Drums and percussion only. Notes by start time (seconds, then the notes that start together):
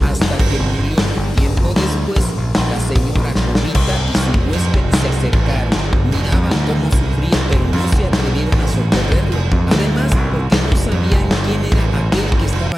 0.00 kick
0.21 snare, open hi-hat
0.39 kick, crash
0.98 snare, open hi-hat
1.37 kick, open hi-hat
1.57 kick
1.76 snare, open hi-hat
2.15 kick, open hi-hat
2.55 snare, open hi-hat
2.95 kick, open hi-hat
3.16 kick
3.35 snare
3.55 snare
3.75 kick, crash
4.15 snare, crash
4.34 kick
4.53 crash
4.74 kick
4.93 snare, crash
5.33 kick, crash
5.72 snare, crash
5.93 kick
6.12 crash
6.32 kick
6.51 snare, crash
6.92 kick, crash
7.32 snare, crash
7.53 kick
7.73 crash
7.92 kick
8.13 snare, crash
8.52 kick, crash
8.92 snare, crash
9.12 kick
9.32 crash
9.52 kick
9.71 snare, crash
10.11 kick, crash
10.52 snare, crash
10.72 kick
10.91 crash
11.12 kick
11.31 snare, crash
11.72 kick, crash
12.12 snare, crash
12.32 kick
12.53 crash